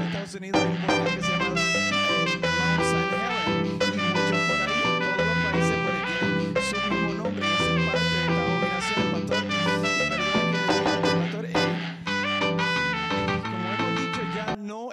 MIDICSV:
0, 0, Header, 1, 5, 480
1, 0, Start_track
1, 0, Key_signature, 1, "major"
1, 0, Tempo, 344037
1, 1476, Time_signature, 4, 2, 24, 8
1, 20297, End_track
2, 0, Start_track
2, 0, Title_t, "Muted trumpet"
2, 0, Program_c, 0, 59
2, 761, Note_on_c, 0, 79, 86
2, 875, Note_off_c, 0, 79, 0
2, 1243, Note_on_c, 0, 79, 102
2, 1356, Note_off_c, 0, 79, 0
2, 1478, Note_on_c, 0, 72, 88
2, 1586, Note_off_c, 0, 72, 0
2, 1706, Note_on_c, 0, 74, 90
2, 1934, Note_off_c, 0, 74, 0
2, 1947, Note_on_c, 0, 72, 88
2, 2057, Note_off_c, 0, 72, 0
2, 2182, Note_on_c, 0, 76, 117
2, 2635, Note_off_c, 0, 76, 0
2, 2672, Note_on_c, 0, 74, 98
2, 3120, Note_off_c, 0, 74, 0
2, 3150, Note_on_c, 0, 72, 92
2, 3260, Note_off_c, 0, 72, 0
2, 3389, Note_on_c, 0, 71, 100
2, 3838, Note_off_c, 0, 71, 0
2, 3881, Note_on_c, 0, 67, 86
2, 4548, Note_off_c, 0, 67, 0
2, 4593, Note_on_c, 0, 69, 91
2, 5041, Note_off_c, 0, 69, 0
2, 5309, Note_on_c, 0, 71, 96
2, 5419, Note_off_c, 0, 71, 0
2, 5548, Note_on_c, 0, 74, 87
2, 5775, Note_off_c, 0, 74, 0
2, 5781, Note_on_c, 0, 71, 90
2, 6011, Note_off_c, 0, 71, 0
2, 6031, Note_on_c, 0, 76, 102
2, 6480, Note_off_c, 0, 76, 0
2, 6512, Note_on_c, 0, 74, 92
2, 6960, Note_off_c, 0, 74, 0
2, 6981, Note_on_c, 0, 71, 79
2, 7211, Note_off_c, 0, 71, 0
2, 7221, Note_on_c, 0, 71, 91
2, 7675, Note_off_c, 0, 71, 0
2, 7707, Note_on_c, 0, 67, 85
2, 8426, Note_on_c, 0, 71, 94
2, 8447, Note_off_c, 0, 67, 0
2, 8911, Note_off_c, 0, 71, 0
2, 9146, Note_on_c, 0, 72, 85
2, 9374, Note_off_c, 0, 72, 0
2, 9389, Note_on_c, 0, 74, 81
2, 9615, Note_off_c, 0, 74, 0
2, 9630, Note_on_c, 0, 72, 72
2, 9856, Note_off_c, 0, 72, 0
2, 10349, Note_on_c, 0, 74, 94
2, 10840, Note_on_c, 0, 72, 83
2, 10861, Note_off_c, 0, 74, 0
2, 11078, Note_off_c, 0, 72, 0
2, 11090, Note_on_c, 0, 71, 97
2, 11563, Note_on_c, 0, 67, 81
2, 11584, Note_off_c, 0, 71, 0
2, 12279, Note_off_c, 0, 67, 0
2, 12290, Note_on_c, 0, 69, 92
2, 12730, Note_off_c, 0, 69, 0
2, 13008, Note_on_c, 0, 71, 91
2, 13113, Note_off_c, 0, 71, 0
2, 13248, Note_on_c, 0, 74, 93
2, 13465, Note_off_c, 0, 74, 0
2, 13490, Note_on_c, 0, 71, 83
2, 13594, Note_off_c, 0, 71, 0
2, 13724, Note_on_c, 0, 76, 108
2, 14075, Note_off_c, 0, 76, 0
2, 14099, Note_on_c, 0, 76, 83
2, 14206, Note_on_c, 0, 74, 98
2, 14227, Note_off_c, 0, 76, 0
2, 14680, Note_off_c, 0, 74, 0
2, 14691, Note_on_c, 0, 71, 90
2, 14906, Note_off_c, 0, 71, 0
2, 14926, Note_on_c, 0, 71, 99
2, 15038, Note_off_c, 0, 71, 0
2, 15161, Note_on_c, 0, 71, 88
2, 15274, Note_off_c, 0, 71, 0
2, 15402, Note_on_c, 0, 71, 98
2, 15515, Note_off_c, 0, 71, 0
2, 16127, Note_on_c, 0, 71, 93
2, 16238, Note_off_c, 0, 71, 0
2, 16833, Note_on_c, 0, 71, 93
2, 17079, Note_on_c, 0, 74, 84
2, 17100, Note_off_c, 0, 71, 0
2, 17302, Note_off_c, 0, 74, 0
2, 17310, Note_on_c, 0, 74, 81
2, 17420, Note_off_c, 0, 74, 0
2, 17561, Note_on_c, 0, 71, 101
2, 18044, Note_on_c, 0, 69, 87
2, 18065, Note_off_c, 0, 71, 0
2, 18511, Note_off_c, 0, 69, 0
2, 18520, Note_on_c, 0, 67, 70
2, 18627, Note_off_c, 0, 67, 0
2, 18760, Note_on_c, 0, 69, 81
2, 20146, Note_off_c, 0, 69, 0
2, 20297, End_track
3, 0, Start_track
3, 0, Title_t, "Upright piano"
3, 0, Program_c, 1, 0
3, 746, Note_on_c, 1, 62, 96
3, 747, Note_on_c, 1, 67, 84
3, 748, Note_on_c, 1, 71, 90
3, 903, Note_off_c, 1, 62, 0
3, 904, Note_off_c, 1, 67, 0
3, 905, Note_off_c, 1, 71, 0
3, 1231, Note_on_c, 1, 67, 102
3, 1234, Note_on_c, 1, 62, 98
3, 1235, Note_on_c, 1, 71, 100
3, 1387, Note_off_c, 1, 67, 0
3, 1388, Note_off_c, 1, 62, 0
3, 1389, Note_off_c, 1, 71, 0
3, 1949, Note_on_c, 1, 64, 75
3, 1955, Note_on_c, 1, 67, 69
3, 1958, Note_on_c, 1, 72, 84
3, 2288, Note_off_c, 1, 64, 0
3, 2291, Note_off_c, 1, 67, 0
3, 2293, Note_off_c, 1, 72, 0
3, 2909, Note_on_c, 1, 64, 66
3, 2915, Note_on_c, 1, 67, 62
3, 2919, Note_on_c, 1, 72, 77
3, 3248, Note_off_c, 1, 64, 0
3, 3251, Note_off_c, 1, 67, 0
3, 3253, Note_off_c, 1, 72, 0
3, 3871, Note_on_c, 1, 64, 72
3, 3875, Note_on_c, 1, 67, 67
3, 3881, Note_on_c, 1, 71, 88
3, 4209, Note_off_c, 1, 64, 0
3, 4211, Note_off_c, 1, 67, 0
3, 4214, Note_off_c, 1, 71, 0
3, 4828, Note_on_c, 1, 64, 74
3, 4834, Note_on_c, 1, 67, 59
3, 4840, Note_on_c, 1, 71, 80
3, 5168, Note_off_c, 1, 64, 0
3, 5171, Note_off_c, 1, 67, 0
3, 5174, Note_off_c, 1, 71, 0
3, 5784, Note_on_c, 1, 62, 80
3, 5789, Note_on_c, 1, 67, 72
3, 5794, Note_on_c, 1, 71, 86
3, 6126, Note_off_c, 1, 62, 0
3, 6128, Note_off_c, 1, 67, 0
3, 6131, Note_off_c, 1, 71, 0
3, 6747, Note_on_c, 1, 62, 70
3, 6755, Note_on_c, 1, 67, 59
3, 6760, Note_on_c, 1, 71, 72
3, 7088, Note_off_c, 1, 62, 0
3, 7092, Note_off_c, 1, 67, 0
3, 7094, Note_off_c, 1, 71, 0
3, 7712, Note_on_c, 1, 64, 74
3, 7716, Note_on_c, 1, 67, 69
3, 7721, Note_on_c, 1, 71, 88
3, 8050, Note_off_c, 1, 64, 0
3, 8052, Note_off_c, 1, 67, 0
3, 8055, Note_off_c, 1, 71, 0
3, 8670, Note_on_c, 1, 64, 65
3, 8676, Note_on_c, 1, 67, 57
3, 8685, Note_on_c, 1, 71, 80
3, 9009, Note_off_c, 1, 64, 0
3, 9012, Note_off_c, 1, 67, 0
3, 9017, Note_off_c, 1, 71, 0
3, 9630, Note_on_c, 1, 64, 83
3, 9637, Note_on_c, 1, 67, 70
3, 9643, Note_on_c, 1, 72, 87
3, 9969, Note_off_c, 1, 64, 0
3, 9973, Note_off_c, 1, 67, 0
3, 9976, Note_off_c, 1, 72, 0
3, 10589, Note_on_c, 1, 64, 71
3, 10595, Note_on_c, 1, 67, 65
3, 10601, Note_on_c, 1, 71, 73
3, 10929, Note_off_c, 1, 64, 0
3, 10931, Note_off_c, 1, 67, 0
3, 10934, Note_off_c, 1, 71, 0
3, 11545, Note_on_c, 1, 64, 71
3, 11548, Note_on_c, 1, 67, 69
3, 11553, Note_on_c, 1, 71, 84
3, 11886, Note_off_c, 1, 64, 0
3, 11888, Note_off_c, 1, 67, 0
3, 11890, Note_off_c, 1, 71, 0
3, 12508, Note_on_c, 1, 64, 67
3, 12517, Note_on_c, 1, 67, 59
3, 12520, Note_on_c, 1, 71, 74
3, 12848, Note_off_c, 1, 64, 0
3, 12852, Note_off_c, 1, 67, 0
3, 12854, Note_off_c, 1, 71, 0
3, 13466, Note_on_c, 1, 62, 77
3, 13474, Note_on_c, 1, 67, 70
3, 13477, Note_on_c, 1, 71, 88
3, 13806, Note_off_c, 1, 62, 0
3, 13810, Note_off_c, 1, 67, 0
3, 13812, Note_off_c, 1, 71, 0
3, 14424, Note_on_c, 1, 62, 65
3, 14428, Note_on_c, 1, 67, 63
3, 14435, Note_on_c, 1, 71, 76
3, 14765, Note_off_c, 1, 62, 0
3, 14767, Note_off_c, 1, 67, 0
3, 14770, Note_off_c, 1, 71, 0
3, 14901, Note_on_c, 1, 67, 96
3, 14902, Note_on_c, 1, 71, 97
3, 14903, Note_on_c, 1, 62, 92
3, 15060, Note_off_c, 1, 67, 0
3, 15061, Note_off_c, 1, 62, 0
3, 15061, Note_off_c, 1, 71, 0
3, 15144, Note_on_c, 1, 62, 97
3, 15146, Note_on_c, 1, 67, 87
3, 15147, Note_on_c, 1, 71, 91
3, 15302, Note_off_c, 1, 62, 0
3, 15303, Note_off_c, 1, 67, 0
3, 15304, Note_off_c, 1, 71, 0
3, 15390, Note_on_c, 1, 62, 103
3, 15390, Note_on_c, 1, 67, 104
3, 15391, Note_on_c, 1, 71, 101
3, 15545, Note_off_c, 1, 62, 0
3, 15545, Note_off_c, 1, 67, 0
3, 15546, Note_off_c, 1, 71, 0
3, 16106, Note_on_c, 1, 62, 89
3, 16109, Note_on_c, 1, 71, 83
3, 16110, Note_on_c, 1, 67, 87
3, 16263, Note_off_c, 1, 62, 0
3, 16265, Note_off_c, 1, 71, 0
3, 16266, Note_off_c, 1, 67, 0
3, 17306, Note_on_c, 1, 62, 69
3, 17312, Note_on_c, 1, 67, 64
3, 17317, Note_on_c, 1, 71, 79
3, 17647, Note_off_c, 1, 62, 0
3, 17650, Note_off_c, 1, 67, 0
3, 17653, Note_off_c, 1, 71, 0
3, 18277, Note_on_c, 1, 62, 65
3, 18285, Note_on_c, 1, 67, 54
3, 18289, Note_on_c, 1, 71, 70
3, 18614, Note_off_c, 1, 62, 0
3, 18618, Note_off_c, 1, 67, 0
3, 18620, Note_off_c, 1, 71, 0
3, 19233, Note_on_c, 1, 60, 69
3, 19237, Note_on_c, 1, 64, 59
3, 19244, Note_on_c, 1, 69, 79
3, 19573, Note_off_c, 1, 60, 0
3, 19575, Note_off_c, 1, 64, 0
3, 19578, Note_off_c, 1, 69, 0
3, 20189, Note_on_c, 1, 59, 72
3, 20192, Note_on_c, 1, 62, 75
3, 20200, Note_on_c, 1, 66, 73
3, 20297, Note_off_c, 1, 59, 0
3, 20297, Note_off_c, 1, 62, 0
3, 20297, Note_off_c, 1, 66, 0
3, 20297, End_track
4, 0, Start_track
4, 0, Title_t, "Fingered electric bass"
4, 0, Program_c, 2, 33
4, 754, Note_on_c, 2, 31, 105
4, 934, Note_off_c, 2, 31, 0
4, 1233, Note_on_c, 2, 31, 101
4, 1413, Note_off_c, 2, 31, 0
4, 1475, Note_on_c, 2, 36, 105
4, 2243, Note_off_c, 2, 36, 0
4, 2434, Note_on_c, 2, 43, 98
4, 2819, Note_off_c, 2, 43, 0
4, 2916, Note_on_c, 2, 35, 97
4, 3300, Note_off_c, 2, 35, 0
4, 3397, Note_on_c, 2, 40, 96
4, 4165, Note_off_c, 2, 40, 0
4, 4357, Note_on_c, 2, 35, 94
4, 4740, Note_off_c, 2, 35, 0
4, 4833, Note_on_c, 2, 43, 100
4, 5218, Note_off_c, 2, 43, 0
4, 5314, Note_on_c, 2, 43, 106
4, 6083, Note_off_c, 2, 43, 0
4, 6273, Note_on_c, 2, 38, 93
4, 6658, Note_off_c, 2, 38, 0
4, 6753, Note_on_c, 2, 47, 107
4, 7138, Note_off_c, 2, 47, 0
4, 7230, Note_on_c, 2, 40, 105
4, 8000, Note_off_c, 2, 40, 0
4, 8191, Note_on_c, 2, 35, 99
4, 8577, Note_off_c, 2, 35, 0
4, 8667, Note_on_c, 2, 43, 113
4, 9055, Note_off_c, 2, 43, 0
4, 9150, Note_on_c, 2, 36, 113
4, 9921, Note_off_c, 2, 36, 0
4, 10113, Note_on_c, 2, 43, 96
4, 10498, Note_off_c, 2, 43, 0
4, 10593, Note_on_c, 2, 40, 113
4, 10978, Note_off_c, 2, 40, 0
4, 11074, Note_on_c, 2, 40, 108
4, 11843, Note_off_c, 2, 40, 0
4, 12032, Note_on_c, 2, 35, 101
4, 12417, Note_off_c, 2, 35, 0
4, 12510, Note_on_c, 2, 43, 105
4, 12896, Note_off_c, 2, 43, 0
4, 12991, Note_on_c, 2, 43, 103
4, 13760, Note_off_c, 2, 43, 0
4, 13951, Note_on_c, 2, 38, 94
4, 14336, Note_off_c, 2, 38, 0
4, 14433, Note_on_c, 2, 47, 111
4, 14818, Note_off_c, 2, 47, 0
4, 14914, Note_on_c, 2, 31, 97
4, 15093, Note_off_c, 2, 31, 0
4, 15150, Note_on_c, 2, 31, 98
4, 15331, Note_off_c, 2, 31, 0
4, 15393, Note_on_c, 2, 31, 104
4, 15572, Note_off_c, 2, 31, 0
4, 16116, Note_on_c, 2, 31, 99
4, 16294, Note_off_c, 2, 31, 0
4, 16838, Note_on_c, 2, 43, 80
4, 17606, Note_off_c, 2, 43, 0
4, 17799, Note_on_c, 2, 38, 78
4, 18183, Note_off_c, 2, 38, 0
4, 18278, Note_on_c, 2, 43, 80
4, 18662, Note_off_c, 2, 43, 0
4, 18755, Note_on_c, 2, 45, 84
4, 19526, Note_off_c, 2, 45, 0
4, 19715, Note_on_c, 2, 35, 79
4, 20102, Note_off_c, 2, 35, 0
4, 20200, Note_on_c, 2, 38, 83
4, 20297, Note_off_c, 2, 38, 0
4, 20297, End_track
5, 0, Start_track
5, 0, Title_t, "Drums"
5, 750, Note_on_c, 9, 65, 101
5, 755, Note_on_c, 9, 74, 98
5, 758, Note_on_c, 9, 63, 99
5, 889, Note_off_c, 9, 65, 0
5, 894, Note_off_c, 9, 74, 0
5, 898, Note_off_c, 9, 63, 0
5, 1234, Note_on_c, 9, 65, 103
5, 1238, Note_on_c, 9, 63, 95
5, 1239, Note_on_c, 9, 74, 104
5, 1374, Note_off_c, 9, 65, 0
5, 1377, Note_off_c, 9, 63, 0
5, 1379, Note_off_c, 9, 74, 0
5, 1476, Note_on_c, 9, 74, 59
5, 1477, Note_on_c, 9, 56, 93
5, 1616, Note_off_c, 9, 56, 0
5, 1616, Note_off_c, 9, 74, 0
5, 1723, Note_on_c, 9, 63, 66
5, 1863, Note_off_c, 9, 63, 0
5, 1952, Note_on_c, 9, 73, 64
5, 1965, Note_on_c, 9, 63, 80
5, 2091, Note_off_c, 9, 73, 0
5, 2105, Note_off_c, 9, 63, 0
5, 2198, Note_on_c, 9, 73, 64
5, 2337, Note_off_c, 9, 73, 0
5, 2435, Note_on_c, 9, 74, 72
5, 2436, Note_on_c, 9, 56, 78
5, 2575, Note_off_c, 9, 56, 0
5, 2575, Note_off_c, 9, 74, 0
5, 2916, Note_on_c, 9, 73, 66
5, 2925, Note_on_c, 9, 63, 82
5, 3055, Note_off_c, 9, 73, 0
5, 3064, Note_off_c, 9, 63, 0
5, 3159, Note_on_c, 9, 73, 66
5, 3299, Note_off_c, 9, 73, 0
5, 3395, Note_on_c, 9, 56, 103
5, 3401, Note_on_c, 9, 74, 71
5, 3535, Note_off_c, 9, 56, 0
5, 3540, Note_off_c, 9, 74, 0
5, 3642, Note_on_c, 9, 63, 75
5, 3781, Note_off_c, 9, 63, 0
5, 3878, Note_on_c, 9, 73, 69
5, 3882, Note_on_c, 9, 63, 76
5, 4017, Note_off_c, 9, 73, 0
5, 4021, Note_off_c, 9, 63, 0
5, 4117, Note_on_c, 9, 73, 70
5, 4257, Note_off_c, 9, 73, 0
5, 4358, Note_on_c, 9, 74, 74
5, 4360, Note_on_c, 9, 56, 79
5, 4498, Note_off_c, 9, 74, 0
5, 4499, Note_off_c, 9, 56, 0
5, 4836, Note_on_c, 9, 73, 70
5, 4837, Note_on_c, 9, 63, 79
5, 4837, Note_on_c, 9, 64, 82
5, 4976, Note_off_c, 9, 73, 0
5, 4977, Note_off_c, 9, 63, 0
5, 4977, Note_off_c, 9, 64, 0
5, 5080, Note_on_c, 9, 73, 72
5, 5219, Note_off_c, 9, 73, 0
5, 5317, Note_on_c, 9, 56, 113
5, 5320, Note_on_c, 9, 74, 66
5, 5456, Note_off_c, 9, 56, 0
5, 5459, Note_off_c, 9, 74, 0
5, 5559, Note_on_c, 9, 63, 67
5, 5699, Note_off_c, 9, 63, 0
5, 5794, Note_on_c, 9, 73, 72
5, 5799, Note_on_c, 9, 63, 87
5, 5934, Note_off_c, 9, 73, 0
5, 5939, Note_off_c, 9, 63, 0
5, 6032, Note_on_c, 9, 73, 61
5, 6171, Note_off_c, 9, 73, 0
5, 6271, Note_on_c, 9, 56, 80
5, 6271, Note_on_c, 9, 74, 73
5, 6410, Note_off_c, 9, 74, 0
5, 6411, Note_off_c, 9, 56, 0
5, 6749, Note_on_c, 9, 73, 72
5, 6756, Note_on_c, 9, 63, 82
5, 6889, Note_off_c, 9, 73, 0
5, 6896, Note_off_c, 9, 63, 0
5, 6993, Note_on_c, 9, 73, 70
5, 7132, Note_off_c, 9, 73, 0
5, 7231, Note_on_c, 9, 74, 68
5, 7237, Note_on_c, 9, 56, 100
5, 7371, Note_off_c, 9, 74, 0
5, 7377, Note_off_c, 9, 56, 0
5, 7479, Note_on_c, 9, 63, 72
5, 7618, Note_off_c, 9, 63, 0
5, 7714, Note_on_c, 9, 73, 72
5, 7718, Note_on_c, 9, 63, 89
5, 7853, Note_off_c, 9, 73, 0
5, 7857, Note_off_c, 9, 63, 0
5, 7955, Note_on_c, 9, 73, 69
5, 7960, Note_on_c, 9, 64, 72
5, 8094, Note_off_c, 9, 73, 0
5, 8099, Note_off_c, 9, 64, 0
5, 8193, Note_on_c, 9, 56, 84
5, 8196, Note_on_c, 9, 74, 76
5, 8333, Note_off_c, 9, 56, 0
5, 8335, Note_off_c, 9, 74, 0
5, 8673, Note_on_c, 9, 73, 73
5, 8679, Note_on_c, 9, 63, 89
5, 8679, Note_on_c, 9, 64, 76
5, 8812, Note_off_c, 9, 73, 0
5, 8818, Note_off_c, 9, 63, 0
5, 8818, Note_off_c, 9, 64, 0
5, 8914, Note_on_c, 9, 73, 71
5, 9053, Note_off_c, 9, 73, 0
5, 9151, Note_on_c, 9, 74, 64
5, 9152, Note_on_c, 9, 56, 105
5, 9290, Note_off_c, 9, 74, 0
5, 9291, Note_off_c, 9, 56, 0
5, 9635, Note_on_c, 9, 73, 65
5, 9640, Note_on_c, 9, 63, 85
5, 9775, Note_off_c, 9, 73, 0
5, 9780, Note_off_c, 9, 63, 0
5, 9876, Note_on_c, 9, 73, 65
5, 10015, Note_off_c, 9, 73, 0
5, 10114, Note_on_c, 9, 56, 83
5, 10117, Note_on_c, 9, 74, 71
5, 10253, Note_off_c, 9, 56, 0
5, 10257, Note_off_c, 9, 74, 0
5, 10601, Note_on_c, 9, 73, 68
5, 10603, Note_on_c, 9, 63, 80
5, 10740, Note_off_c, 9, 73, 0
5, 10743, Note_off_c, 9, 63, 0
5, 10837, Note_on_c, 9, 73, 74
5, 10977, Note_off_c, 9, 73, 0
5, 11073, Note_on_c, 9, 56, 100
5, 11076, Note_on_c, 9, 74, 61
5, 11212, Note_off_c, 9, 56, 0
5, 11215, Note_off_c, 9, 74, 0
5, 11555, Note_on_c, 9, 73, 69
5, 11559, Note_on_c, 9, 63, 87
5, 11695, Note_off_c, 9, 73, 0
5, 11698, Note_off_c, 9, 63, 0
5, 11798, Note_on_c, 9, 73, 68
5, 11801, Note_on_c, 9, 64, 75
5, 11937, Note_off_c, 9, 73, 0
5, 11940, Note_off_c, 9, 64, 0
5, 12032, Note_on_c, 9, 56, 81
5, 12037, Note_on_c, 9, 74, 75
5, 12171, Note_off_c, 9, 56, 0
5, 12176, Note_off_c, 9, 74, 0
5, 12513, Note_on_c, 9, 66, 64
5, 12516, Note_on_c, 9, 73, 75
5, 12521, Note_on_c, 9, 63, 79
5, 12521, Note_on_c, 9, 64, 84
5, 12653, Note_off_c, 9, 66, 0
5, 12656, Note_off_c, 9, 73, 0
5, 12661, Note_off_c, 9, 63, 0
5, 12661, Note_off_c, 9, 64, 0
5, 12753, Note_on_c, 9, 73, 72
5, 12892, Note_off_c, 9, 73, 0
5, 12994, Note_on_c, 9, 74, 63
5, 12995, Note_on_c, 9, 56, 106
5, 13134, Note_off_c, 9, 56, 0
5, 13134, Note_off_c, 9, 74, 0
5, 13240, Note_on_c, 9, 63, 67
5, 13380, Note_off_c, 9, 63, 0
5, 13474, Note_on_c, 9, 73, 66
5, 13478, Note_on_c, 9, 63, 89
5, 13614, Note_off_c, 9, 73, 0
5, 13618, Note_off_c, 9, 63, 0
5, 13717, Note_on_c, 9, 73, 72
5, 13856, Note_off_c, 9, 73, 0
5, 13953, Note_on_c, 9, 56, 85
5, 13960, Note_on_c, 9, 74, 74
5, 14093, Note_off_c, 9, 56, 0
5, 14099, Note_off_c, 9, 74, 0
5, 14434, Note_on_c, 9, 66, 72
5, 14435, Note_on_c, 9, 73, 66
5, 14440, Note_on_c, 9, 63, 86
5, 14573, Note_off_c, 9, 66, 0
5, 14574, Note_off_c, 9, 73, 0
5, 14579, Note_off_c, 9, 63, 0
5, 14671, Note_on_c, 9, 73, 79
5, 14811, Note_off_c, 9, 73, 0
5, 14910, Note_on_c, 9, 65, 94
5, 14914, Note_on_c, 9, 74, 98
5, 14915, Note_on_c, 9, 63, 95
5, 15050, Note_off_c, 9, 65, 0
5, 15053, Note_off_c, 9, 74, 0
5, 15055, Note_off_c, 9, 63, 0
5, 15147, Note_on_c, 9, 65, 99
5, 15149, Note_on_c, 9, 74, 101
5, 15155, Note_on_c, 9, 63, 96
5, 15287, Note_off_c, 9, 65, 0
5, 15288, Note_off_c, 9, 74, 0
5, 15295, Note_off_c, 9, 63, 0
5, 15392, Note_on_c, 9, 65, 82
5, 15392, Note_on_c, 9, 74, 94
5, 15399, Note_on_c, 9, 63, 103
5, 15531, Note_off_c, 9, 74, 0
5, 15532, Note_off_c, 9, 65, 0
5, 15539, Note_off_c, 9, 63, 0
5, 16111, Note_on_c, 9, 74, 103
5, 16114, Note_on_c, 9, 65, 93
5, 16117, Note_on_c, 9, 63, 102
5, 16250, Note_off_c, 9, 74, 0
5, 16253, Note_off_c, 9, 65, 0
5, 16256, Note_off_c, 9, 63, 0
5, 16836, Note_on_c, 9, 74, 62
5, 16840, Note_on_c, 9, 65, 63
5, 16976, Note_off_c, 9, 74, 0
5, 16980, Note_off_c, 9, 65, 0
5, 17318, Note_on_c, 9, 73, 69
5, 17319, Note_on_c, 9, 63, 77
5, 17324, Note_on_c, 9, 65, 56
5, 17457, Note_off_c, 9, 73, 0
5, 17459, Note_off_c, 9, 63, 0
5, 17464, Note_off_c, 9, 65, 0
5, 17560, Note_on_c, 9, 73, 58
5, 17563, Note_on_c, 9, 65, 72
5, 17699, Note_off_c, 9, 73, 0
5, 17702, Note_off_c, 9, 65, 0
5, 17798, Note_on_c, 9, 74, 62
5, 17801, Note_on_c, 9, 63, 65
5, 17803, Note_on_c, 9, 65, 62
5, 17938, Note_off_c, 9, 74, 0
5, 17941, Note_off_c, 9, 63, 0
5, 17943, Note_off_c, 9, 65, 0
5, 18281, Note_on_c, 9, 73, 67
5, 18283, Note_on_c, 9, 63, 72
5, 18283, Note_on_c, 9, 65, 62
5, 18421, Note_off_c, 9, 73, 0
5, 18423, Note_off_c, 9, 63, 0
5, 18423, Note_off_c, 9, 65, 0
5, 18519, Note_on_c, 9, 73, 62
5, 18527, Note_on_c, 9, 65, 69
5, 18659, Note_off_c, 9, 73, 0
5, 18666, Note_off_c, 9, 65, 0
5, 18758, Note_on_c, 9, 74, 56
5, 18767, Note_on_c, 9, 65, 56
5, 18898, Note_off_c, 9, 74, 0
5, 18906, Note_off_c, 9, 65, 0
5, 19235, Note_on_c, 9, 73, 65
5, 19242, Note_on_c, 9, 63, 73
5, 19244, Note_on_c, 9, 65, 65
5, 19375, Note_off_c, 9, 73, 0
5, 19382, Note_off_c, 9, 63, 0
5, 19383, Note_off_c, 9, 65, 0
5, 19479, Note_on_c, 9, 73, 63
5, 19483, Note_on_c, 9, 65, 66
5, 19619, Note_off_c, 9, 73, 0
5, 19623, Note_off_c, 9, 65, 0
5, 19719, Note_on_c, 9, 65, 60
5, 19719, Note_on_c, 9, 74, 69
5, 19723, Note_on_c, 9, 63, 68
5, 19859, Note_off_c, 9, 65, 0
5, 19859, Note_off_c, 9, 74, 0
5, 19862, Note_off_c, 9, 63, 0
5, 20198, Note_on_c, 9, 73, 60
5, 20201, Note_on_c, 9, 65, 59
5, 20202, Note_on_c, 9, 63, 76
5, 20297, Note_off_c, 9, 63, 0
5, 20297, Note_off_c, 9, 65, 0
5, 20297, Note_off_c, 9, 73, 0
5, 20297, End_track
0, 0, End_of_file